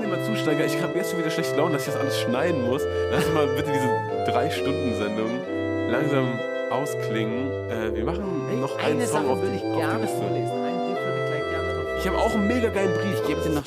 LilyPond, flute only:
\new Staff \with { instrumentName = "Flute" } { \time 3/4 \key c \major \tempo 4 = 66 e'4 a'8 g'8 c''4 | a'2 fis'8 r8 | e'4 c''8 a'8 g'8 f'8 | g'8 a'8 g'8 e'8 f'8 g'8 |
a'8 g'4. a'4 | }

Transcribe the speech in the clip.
wir mal Zusteiger. Ich habe jetzt schon wieder schlechte Laune, dass ich das alles schneiden muss. Lass uns mal bitte diese Drei-Stunden-Sendung langsam ausklingen. Äh, wir machen Hey, noch eine einen Song Sache auf würde die, ich die gerne vorlesen. Einen Brief würde ich gleich gerne noch vorlesen. Ich habe auch einen mega geilen Brief. Ich gebe dir noch